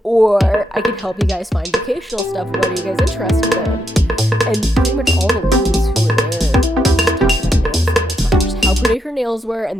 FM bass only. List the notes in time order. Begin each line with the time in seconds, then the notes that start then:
3.96 A1
4.18 A2
4.63 A1
5.07 E2
5.43 G1
5.65 A1
5.74 A1
5.96 A2
6.41 A1
6.85 E2
7.21 E1
7.43 E1
7.52 E1
7.74 E2
8.18 E1
8.63 B1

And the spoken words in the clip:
or I could help you guys find vocational stuff. What are you guys interested in? And pretty much all the ladies who were there just talked about her nails the whole time, just how pretty her nails were, and